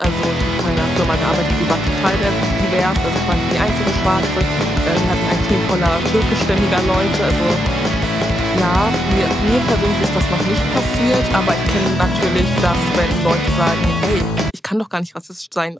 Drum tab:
CC |----------------|----------------|----------------|----------------|
HH |o---o---o---o---|o---o---o---o---|o---o---o---o---|o---o---o---o---|
SD |--o---o---o---o-|--o---o---o---o-|--o---o---o---o-|--o---o---o---o-|
BD |o---o--oo--oo---|o---o--oo--oo---|o---o--oo--oo---|o---o--oo--oo---|

CC |----------------|----------------|----------------|----------------|
HH |o---o---o---o---|o---o---o---o---|o---o---o---o---|o---o---o---o---|
SD |--o---o---o---o-|--o---o---o---o-|--o---o---o---o-|--o---o---o---o-|
BD |o---o--oo--oo---|o---o--oo--oo---|o---o--oo--oo---|o---o--oo--oo---|

CC |x---------------|----------------|
HH |----o---o---o---|o---o---o---o---|
SD |--o---o---o---o-|--o---o---o---o-|
BD |o---o---o--oo--o|o---o---o--oo--o|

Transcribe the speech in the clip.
Also ich habe vorher in einer Firma gearbeitet, die war total divers. Also ich war nicht die einzige Schwarze. Äh, wir hatten ein Team voller türkischstämmiger Leute. Also ja, mir, mir persönlich ist das noch nicht passiert, aber ich kenne natürlich das, wenn Leute sagen, hey, ich kann doch gar nicht rassistisch sein.